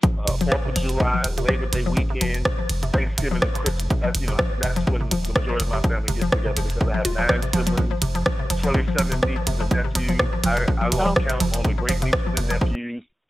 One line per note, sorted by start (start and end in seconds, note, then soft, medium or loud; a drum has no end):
0.03 0.06 F3 medium
0.03 kick loud
0.03 closed hi-hat soft
0.27 0.48 F1 loud
0.27 0.30 C3 medium
0.27 closed hi-hat medium
0.27 ride medium
0.41 0.43 F3 medium
0.41 closed hi-hat soft
0.52 kick loud
0.52 cross-stick loud
0.65 0.67 C3 medium
0.76 0.97 F1 medium
0.76 0.78 F3 medium
0.76 closed hi-hat medium
0.76 ride medium
0.89 closed hi-hat soft
1.00 1.02 C3 medium
1.00 kick loud
1.14 1.16 F3 medium
1.24 1.45 D#1 medium
1.24 closed hi-hat medium
1.24 ride medium
1.38 1.40 C3 medium
1.38 closed hi-hat soft
1.48 1.51 F3 medium
1.48 kick loud
1.48 cross-stick medium
1.73 1.94 F1 loud
1.73 1.75 C3 medium
1.73 closed hi-hat medium
1.73 ride medium
1.86 1.88 F3 medium
1.97 kick loud
1.97 closed hi-hat soft
2.10 2.12 C3 medium
2.21 2.42 F1 loud
2.21 2.23 F3 medium
2.21 closed hi-hat medium
2.21 ride medium
2.34 closed hi-hat soft
2.45 2.48 C3 medium
2.45 kick loud
2.45 cross-stick loud
2.59 2.61 F3 medium
2.69 2.90 F1 medium
2.69 closed hi-hat medium
2.69 ride medium
2.83 2.85 C3 medium
2.83 closed hi-hat soft
2.94 2.96 F3 medium
2.94 kick loud
3.18 3.39 D#1 medium
3.18 3.20 C3 medium
3.18 closed hi-hat medium
3.18 ride medium
3.31 3.33 F3 medium
3.42 kick loud
3.42 cross-stick loud
3.55 3.57 C3 medium
3.55 closed hi-hat soft
3.66 3.87 F1 loud
3.66 3.68 F3 medium
3.66 closed hi-hat loud
3.66 ride medium
3.80 closed hi-hat medium
3.90 3.93 C3 medium
3.90 kick loud
3.90 closed hi-hat soft
4.04 4.06 F3 medium
4.15 4.36 F1 loud
4.15 closed hi-hat medium
4.15 ride medium
4.28 4.30 C3 medium
4.28 closed hi-hat soft
4.39 4.41 F3 medium
4.39 kick loud
4.39 cross-stick loud
4.63 4.84 F1 medium
4.63 4.65 C3 medium
4.63 closed hi-hat medium
4.63 ride medium
4.76 4.78 F3 medium
4.76 closed hi-hat soft
4.87 kick loud
5.01 5.03 C3 medium
5.11 5.32 D#1 medium
5.11 5.14 F3 medium
5.11 closed hi-hat loud
5.11 ride medium
5.25 closed hi-hat soft
5.36 5.38 C3 medium
5.36 kick loud
5.36 cross-stick loud
5.49 5.51 F3 medium
5.60 5.81 F1 loud
5.60 closed hi-hat loud
5.60 ride medium
5.73 5.75 C3 medium
5.84 5.86 F3 medium
5.84 kick loud
5.84 closed hi-hat soft
6.08 6.29 F1 loud
6.08 6.10 C3 medium
6.08 closed hi-hat medium
6.08 ride medium
6.21 6.23 F3 medium
6.21 closed hi-hat soft
6.32 kick loud
6.32 cross-stick medium
6.46 6.48 C3 medium
6.57 6.77 F1 medium
6.57 6.59 F3 medium
6.57 closed hi-hat medium
6.57 ride medium
6.70 closed hi-hat soft
6.81 6.83 C3 medium
6.81 kick loud
6.94 6.96 F3 medium
7.05 7.26 D#1 medium
7.05 7.09 F4 medium
7.05 closed hi-hat medium
7.05 ride medium
7.18 7.21 F3 medium
7.29 7.33 F3 loud
7.29 kick loud
7.29 cross-stick loud
7.42 7.44 C3 medium
7.42 closed hi-hat soft
7.53 7.74 F1 medium
7.53 7.59 F3 loud
7.53 closed hi-hat medium
7.53 ride medium
7.67 7.70 F3 loud
7.67 closed hi-hat medium
7.77 7.80 F3 medium
7.77 kick loud
7.77 closed hi-hat soft
7.91 7.94 F3 medium
8.02 8.23 F1 loud
8.02 8.04 C3 medium
8.02 closed hi-hat medium
8.02 ride medium
8.15 8.17 F3 medium
8.15 closed hi-hat soft
8.26 8.30 F3 medium
8.26 kick loud
8.26 cross-stick loud
8.39 8.41 C3 medium
8.50 8.71 F1 medium
8.50 8.52 F3 medium
8.50 closed hi-hat medium
8.50 ride medium
8.63 8.66 F3 medium
8.63 closed hi-hat soft
8.74 8.77 C3 medium
8.74 kick loud
8.88 8.90 F3 medium
8.98 9.19 D#1 medium
8.98 9.02 F3 medium
8.98 closed hi-hat medium
8.98 ride medium
9.12 9.14 C3 medium
9.12 closed hi-hat soft
9.23 9.25 F3 medium
9.23 kick loud
9.23 cross-stick medium
9.36 9.39 F3 medium
9.47 9.68 F1 loud
9.47 9.49 C3 medium
9.47 closed hi-hat medium
9.47 ride medium
9.60 9.62 F3 medium
9.71 9.75 F3 medium
9.71 kick loud
9.71 closed hi-hat soft
9.84 9.86 C3 medium
9.95 10.16 F1 loud
9.95 9.97 F3 medium
9.95 closed hi-hat medium
9.95 ride medium
10.09 10.12 F3 medium
10.09 closed hi-hat soft
10.19 10.22 C3 medium
10.19 kick loud
10.19 cross-stick medium
10.33 10.35 F3 medium
10.44 10.65 F1 medium
10.44 10.47 F3 medium
10.44 closed hi-hat medium
10.44 ride medium
10.57 10.59 C3 medium
10.57 closed hi-hat soft
10.68 10.70 F3 medium
10.68 kick loud
10.81 10.84 F3 medium
10.92 11.13 D#1 medium
10.92 10.94 C3 medium
10.92 closed hi-hat medium
10.92 ride medium
11.05 11.07 F3 medium
11.16 11.20 F3 medium
11.16 kick loud
11.16 cross-stick medium
11.30 11.32 C3 medium
11.30 closed hi-hat soft
11.40 11.61 F1 loud
11.40 11.43 F3 medium
11.40 closed hi-hat medium
11.40 ride medium
11.54 11.57 F3 medium
11.54 closed hi-hat medium
11.65 11.67 C3 medium
11.65 kick loud
11.65 closed hi-hat soft
11.78 11.80 F3 medium
11.89 12.10 F1 medium
11.89 11.93 F3 medium
11.89 closed hi-hat medium
11.89 ride medium
12.02 12.04 C3 medium
12.02 closed hi-hat soft
12.13 12.15 F3 medium
12.13 kick loud
12.13 cross-stick loud
12.26 12.29 F3 medium
12.37 12.58 F1 medium
12.37 12.39 C3 medium
12.37 closed hi-hat medium
12.37 ride medium
12.50 12.53 F3 medium
12.50 closed hi-hat soft
12.61 12.65 F3 medium
12.61 kick loud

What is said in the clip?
uh, Fourth of July, Labor Day weekend, Thanksgiving, and Christmas. That you know that's when the majority of my family gets together because I have nine siblings, twenty-seven nieces and nephews. I I lost oh, count on the great nieces and nephews